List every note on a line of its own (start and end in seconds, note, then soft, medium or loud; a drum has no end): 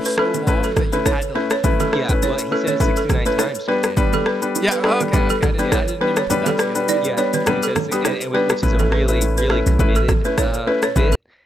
0.00 0.15 A3 medium
0.00 0.15 C#4 medium
0.00 0.15 E4 medium
0.00 0.15 B4 medium
0.05 0.13 B4 medium
0.05 shaker medium
0.18 0.45 A3 medium
0.18 0.45 C#4 medium
0.18 0.45 E4 medium
0.18 0.28 A4 medium
0.18 0.46 B4 medium
0.18 cross-stick medium
0.34 low bongo medium
0.34 shaker soft
0.47 0.66 A3 medium
0.47 0.66 C#4 medium
0.47 0.66 E4 medium
0.47 0.66 B4 loud
0.47 kick medium
0.47 low conga medium
0.47 shaker medium
0.63 0.71 A4 medium
0.63 shaker medium
0.76 kick medium
0.76 cross-stick medium
0.76 low bongo medium
0.76 low conga medium
0.76 shaker soft
0.92 1.08 A3 medium
0.92 1.08 C#4 medium
0.92 1.08 E4 medium
0.92 1.09 B4 medium
0.92 1.01 B4 medium
0.92 shaker medium
1.05 1.15 C#5 medium
1.05 kick medium
1.05 cross-stick medium
1.05 high bongo medium
1.05 shaker medium
1.22 shaker soft
1.35 1.53 A3 medium
1.35 1.53 C#4 medium
1.35 1.53 E4 medium
1.35 1.53 B4 medium
1.35 1.44 B4 medium
1.50 1.59 C#5 medium
1.50 cross-stick medium
1.50 shaker medium
1.64 2.05 A3 medium
1.64 2.05 C#4 medium
1.64 2.05 E4 medium
1.64 2.06 B4 loud
1.64 kick loud
1.64 low conga medium
1.64 shaker medium
1.80 1.88 A4 medium
1.80 low bongo medium
1.80 shaker medium
1.93 2.03 B4 medium
1.93 cross-stick medium
2.09 2.48 A3 medium
2.09 2.48 C#4 medium
2.09 2.48 E4 medium
2.09 2.48 B4 medium
2.09 kick medium
2.09 shaker medium
2.22 2.32 C#5 medium
2.22 high bongo medium
2.22 shaker medium
2.38 shaker medium
2.51 2.78 A3 medium
2.51 2.78 C#4 medium
2.51 2.78 E4 medium
2.51 2.61 A4 medium
2.51 2.79 B4 medium
2.67 2.75 C#5 medium
2.67 low bongo medium
2.67 shaker medium
2.80 2.98 A3 medium
2.80 2.99 C#4 medium
2.80 2.99 E4 medium
2.80 2.99 B4 loud
2.80 kick medium
2.80 low conga medium
2.80 shaker medium
2.96 3.04 A4 medium
2.96 shaker medium
3.09 kick medium
3.09 cross-stick medium
3.09 low bongo medium
3.09 low conga medium
3.09 shaker soft
3.25 3.41 A3 medium
3.25 3.41 C#4 medium
3.25 3.41 E4 medium
3.25 3.42 B4 medium
3.25 3.34 B4 medium
3.25 shaker medium
3.38 3.48 C#5 medium
3.38 cross-stick medium
3.38 high bongo medium
3.38 shaker medium
3.55 shaker medium
3.68 3.86 G3 medium
3.68 3.86 B3 medium
3.68 3.86 D4 medium
3.68 3.86 B4 medium
3.68 3.77 B4 medium
3.83 cross-stick medium
3.83 shaker medium
3.97 4.38 G3 medium
3.97 4.38 B3 medium
3.97 4.38 D4 medium
3.97 4.38 B4 loud
3.97 kick loud
3.97 low conga medium
3.97 shaker medium
4.13 4.21 A4 medium
4.13 low bongo medium
4.13 shaker medium
4.26 4.36 B4 medium
4.26 cross-stick medium
4.42 4.81 G3 medium
4.42 4.81 B3 medium
4.42 4.81 D4 medium
4.42 4.81 B4 medium
4.42 shaker medium
4.55 high bongo medium
4.55 shaker medium
4.71 4.79 B4 medium
4.71 shaker medium
4.84 5.11 G3 medium
4.84 5.11 B3 medium
4.84 5.12 D4 medium
4.84 4.94 A4 medium
4.84 5.12 B4 medium
4.84 cross-stick medium
5.00 low bongo medium
5.00 shaker soft
5.13 5.32 G3 medium
5.13 5.32 B3 medium
5.13 5.32 D4 medium
5.13 5.32 B4 loud
5.13 kick medium
5.13 low conga medium
5.13 shaker medium
5.30 5.37 A4 medium
5.30 shaker medium
5.43 kick medium
5.43 cross-stick medium
5.43 low bongo medium
5.43 low conga medium
5.43 shaker soft
5.58 5.74 G3 medium
5.58 5.74 B3 medium
5.58 5.74 D4 medium
5.58 5.75 B4 medium
5.58 5.66 B4 medium
5.58 shaker medium
5.72 5.81 C#5 medium
5.72 kick medium
5.72 cross-stick medium
5.72 high bongo medium
5.72 shaker medium
5.88 shaker soft
6.01 6.19 G3 medium
6.01 6.19 B3 medium
6.01 6.19 D4 medium
6.01 6.10 B4 medium
6.01 6.19 B4 medium
6.16 6.25 C#5 medium
6.16 cross-stick medium
6.16 shaker medium
6.30 6.71 G3 medium
6.30 6.71 B3 medium
6.30 6.71 D4 medium
6.30 6.72 B4 loud
6.30 low conga medium
6.30 shaker medium
6.46 6.54 A4 medium
6.46 low bongo medium
6.46 shaker medium
6.59 6.69 B4 medium
6.59 cross-stick medium
6.59 shaker soft
6.75 7.14 G3 medium
6.75 7.14 B3 medium
6.75 7.14 D4 medium
6.75 7.14 B4 medium
6.75 shaker medium
6.88 6.98 D5 medium
6.88 high bongo medium
6.88 shaker medium
7.04 shaker medium
7.17 7.44 G3 medium
7.17 7.44 B3 medium
7.17 7.44 D4 medium
7.17 7.45 B4 medium
7.17 7.34 C#5 medium
7.17 shaker soft
7.33 7.41 B4 medium
7.33 low bongo medium
7.33 shaker soft
7.46 7.64 G3 medium
7.46 7.65 B3 medium
7.46 7.65 D4 medium
7.46 7.65 B4 loud
7.46 cross-stick loud
7.46 low conga medium
7.46 shaker medium
7.63 7.71 A4 medium
7.63 shaker medium
7.76 cross-stick medium
7.76 low bongo medium
7.76 low conga medium
7.76 shaker soft
7.91 8.07 G3 medium
7.91 8.07 B3 medium
7.91 8.07 D4 medium
7.91 8.00 G4 medium
7.91 8.08 B4 medium
7.91 shaker medium
8.04 8.14 B4 medium
8.04 cross-stick medium
8.04 high bongo medium
8.04 shaker medium
8.21 shaker soft
8.34 8.52 G3 medium
8.34 8.52 B3 medium
8.34 8.52 D4 medium
8.34 8.52 B4 medium
8.34 8.43 B4 medium
8.49 cross-stick medium
8.49 shaker medium
8.63 9.62 A1 loud
8.63 9.04 A3 medium
8.63 9.04 C#4 medium
8.63 9.04 E4 medium
8.63 9.04 B4 medium
8.63 kick loud
8.63 low conga medium
8.63 shaker medium
8.79 8.87 A4 medium
8.79 low bongo medium
8.79 shaker medium
8.92 9.02 B4 medium
8.92 cross-stick medium
9.08 9.47 A3 medium
9.08 9.47 C#4 medium
9.08 9.47 E4 medium
9.08 9.47 B4 medium
9.08 shaker medium
9.21 high bongo medium
9.21 shaker medium
9.37 9.45 B4 medium
9.37 shaker medium
9.50 9.77 A3 medium
9.50 9.77 C#4 medium
9.50 9.78 E4 medium
9.50 9.60 A4 medium
9.50 9.78 B4 medium
9.50 cross-stick medium
9.66 9.77 B1 medium
9.66 low bongo medium
9.66 shaker medium
9.79 10.17 A1 loud
9.79 9.98 A3 medium
9.79 9.98 C#4 medium
9.79 9.98 E4 medium
9.79 9.98 B4 loud
9.79 kick medium
9.79 low conga medium
9.79 shaker medium
9.95 10.03 A4 medium
9.95 shaker medium
10.08 kick loud
10.08 cross-stick medium
10.08 low bongo medium
10.08 low conga medium
10.08 shaker soft
10.25 10.40 A3 medium
10.25 10.40 C#4 medium
10.25 10.41 E4 medium
10.25 10.41 B4 medium
10.25 10.38 B4 medium
10.25 shaker medium
10.38 10.47 C#5 medium
10.38 kick medium
10.38 cross-stick medium
10.38 high bongo medium
10.38 shaker medium
10.54 shaker soft
10.67 10.85 A3 medium
10.67 10.85 C#4 medium
10.67 10.85 E4 medium
10.67 10.85 B4 medium
10.67 10.83 B4 medium
10.82 10.91 C#5 medium
10.82 cross-stick medium
10.82 shaker medium
10.96 11.15 A1 loud
10.96 11.15 A3 medium
10.96 11.15 C#4 medium
10.96 11.15 E4 medium
10.96 11.15 B4 loud
10.96 kick loud
10.96 low conga medium
10.96 shaker medium
11.12 low bongo medium
11.12 shaker medium